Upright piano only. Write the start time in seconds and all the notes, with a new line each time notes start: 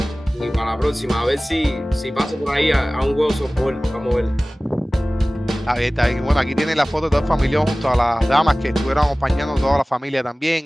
Already playing: G2 A#3 D4 G4
0.00 D5
0.40 A#3 D4 G4 D5
0.54 D3 A3 D4 F4 D5
1.09 F5 A5
1.37 E5 G5
1.50 D5 F5
1.64 A3 C4 F4 C5
2.59 A3 C4 F4 C5
2.74 D3 A3 D4 F#4 C5
3.56 A3 D4 F#4 C5
3.83 A2 A3 C4 E4 A#4
3.91 C5
4.92 A3 E4 F4 C5
6.02 A3 E4 F4 C5
7.11 A3 E4 F4 C5
8.20 A3 E4 F4 C5
9.29 D3 A3 D4 F4 C5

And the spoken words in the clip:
Y para la próxima, a ver si, si paso por ahí a, a un juego de softball. Vamos a ver. Está bien, está bien. Bueno, aquí tienen la foto de todo el familia junto a las damas que estuvieron acompañando toda la familia también.